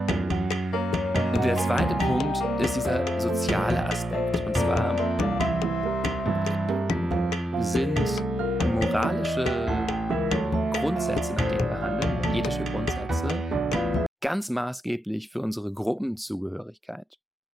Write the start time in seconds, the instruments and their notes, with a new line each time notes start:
Already playing: upright piano B3 B4 D5
0.08 grand piano F#2, high bongo, low bongo, high conga, high timbale, low timbale, claves
0.29 upright piano F#3 F#4 F#5, high bongo, high conga, high timbale
0.51 high bongo, high conga, high timbale, claves
0.72 tenor saxophone A#3, upright piano A#3 A#4 C#5, vibraphone C#5, high conga
0.93 high bongo, high conga, high timbale, low timbale
1.15 grand piano F#2, tenor saxophone A#3, upright piano A#3 A#4 C#5, vibraphone D#5, high conga, low conga, high timbale, claves
1.36 upright piano F#3 F#4 F#5, high bongo, high conga, low conga
1.56 upright piano A#3 A#4 C#5, tenor saxophone F4, vibraphone G#5, high conga, high timbale
1.78 grand piano C2, high bongo, low bongo, high conga, low timbale
1.99 upright piano G3 G4 G5, tenor saxophone D#4, vibraphone G5, high conga, high timbale, claves
2.20 upright piano G3 G4 G5, high bongo, high conga
2.40 tenor saxophone A#3, upright piano A#3 A#4 C5, vibraphone D5, high bongo, high conga
2.63 high bongo, high conga, high timbale, low timbale, claves
2.84 grand piano F2, upright piano F3 F4 F5, tenor saxophone A3, vibraphone C5, high bongo, high conga
3.07 high bongo, high conga, high timbale
3.28 upright piano A3 A4 C5, high conga
3.48 grand piano A#1, high bongo, low bongo, high conga, high timbale, low timbale, claves
3.70 upright piano F3 F4 F5, high bongo, high conga, high timbale
3.91 high bongo, high conga, high timbale, claves
4.12 upright piano F3 A4 D5, tenor saxophone A3, vibraphone C5, high conga
4.34 high bongo, high conga, high timbale, low timbale
4.55 grand piano F2, upright piano A3 A4 A#4, tenor saxophone A#3, vibraphone D5, high conga, low conga, high timbale, claves
4.76 upright piano F3 F4 F5, high bongo, high conga, low conga
4.98 upright piano A#3 A4 A#4, tenor saxophone C4, vibraphone E5, high conga, high timbale
5.19 grand piano C2, tenor saxophone D4, vibraphone F5, high bongo, low bongo, high conga, low timbale
5.40 upright piano E3 E4 E5, tenor saxophone C4, vibraphone E5, high conga, high timbale, claves
5.62 upright piano E3 E4 E5, high bongo, high conga
5.83 upright piano G3 G4 A#4, high bongo, high conga
6.04 high bongo, high conga, high timbale, low timbale, claves
6.26 grand piano G2, upright piano E3 E4 E5, high bongo, high conga
6.46 high bongo, high conga, high timbale
6.68 upright piano G3 G4 A#4, high conga, high timbale
6.89 grand piano F2, high bongo, low bongo, high conga, claves
7.11 upright piano F3 F4 F5, high bongo, high conga, low timbale
7.32 high bongo, high conga, high timbale, claves
7.53 upright piano F3 F4 F5, high conga
7.75 vibraphone A#4, high bongo, high conga, high timbale
7.96 grand piano C2, upright piano A3 A4 A5, vibraphone G#4, high conga, low conga, high timbale, claves
8.18 vibraphone A4, high bongo, high conga
8.39 upright piano F4 F5 F6, vibraphone A#4, high conga
8.60 grand piano E2, vibraphone C5, high bongo, low bongo, high conga, high timbale, low timbale
8.81 upright piano A#3 A#4 A#5, vibraphone C#5, high conga, high timbale, claves
9.03 upright piano E3 E4 E5, vibraphone D5, high bongo, high conga
9.24 vibraphone D#5, high bongo, high conga, high timbale
9.46 upright piano G3 G4 G5, vibraphone E5, high bongo, high conga, high timbale, claves
9.67 grand piano A1, upright piano A3 A4 A5, vibraphone F#5, high conga
9.89 vibraphone G5, high bongo, high conga, high timbale
10.10 grand piano C#2, upright piano E3 E4 E5, vibraphone A#4, high bongo, high conga
10.31 grand piano D2, upright piano A3 A4 A5, vibraphone C#5, high bongo, low bongo, high conga, high timbale, low timbale, claves
10.52 upright piano A3 A4 A5, vibraphone E5, high bongo, high conga
10.74 vibraphone F5, high bongo, high conga, high timbale, claves
10.95 upright piano F3 F4 F5, vibraphone E5, high conga
11.16 vibraphone D5, high bongo, high conga, high timbale
11.38 grand piano A1, upright piano A3 A4 A5, vibraphone C5, high conga, low conga, high timbale, claves
11.60 vibraphone D5, high bongo, high conga, low conga
11.81 upright piano F4 F5 F6, high conga
12.02 grand piano B1, high bongo, low bongo, high conga, high timbale
12.23 upright piano A3 A4 A5, high conga, high timbale, claves
12.45 upright piano D3 D4 D5, high bongo, high conga
12.66 high bongo, high conga, high timbale
12.87 upright piano F#3 F#4 F#5, high bongo, high conga, high timbale, claves
13.09 grand piano E2, upright piano B3 B4 B5, high conga
13.30 high bongo, high conga, high timbale
13.51 grand piano B1, upright piano D3 D4 D5, high bongo, high conga
13.72 grand piano A1, upright piano B3 B4 B5, vibraphone F4 B4 D5 F5, high bongo, low bongo, high conga, high timbale, claves
13.93 upright piano E3 E4 E5, vibraphone E4 G#4 B4 E5, high bongo, high conga